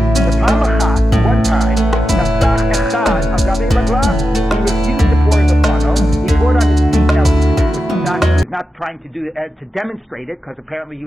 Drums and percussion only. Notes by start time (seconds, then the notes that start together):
0.15 mid tom, shaker
0.32 shaker
0.48 snare, shaker
0.64 shaker
0.80 shaker
0.96 kick, shaker
1.12 kick, mid tom, shaker
1.45 shaker
1.61 shaker
1.77 shaker
1.93 snare
2.09 kick, mid tom, shaker
2.25 shaker
2.41 kick, shaker
2.58 shaker
2.74 shaker
2.90 shaker
3.06 snare, mid tom, shaker
3.22 shaker
3.38 kick, shaker
3.55 shaker
3.70 kick, shaker
3.87 shaker
4.03 kick, mid tom, shaker
4.19 shaker
4.35 shaker
4.51 snare
4.67 shaker
4.83 shaker
4.99 kick, mid tom, shaker
5.32 shaker
5.48 shaker
5.64 snare, shaker
5.80 shaker
5.96 mid tom, shaker
6.12 kick, shaker
6.28 kick, shaker
6.61 shaker
6.77 shaker
6.93 mid tom, shaker
7.09 snare
7.25 kick, shaker
7.41 shaker
7.58 kick, shaker
7.74 shaker
7.89 mid tom
8.06 shaker
8.22 snare, shaker
8.38 shaker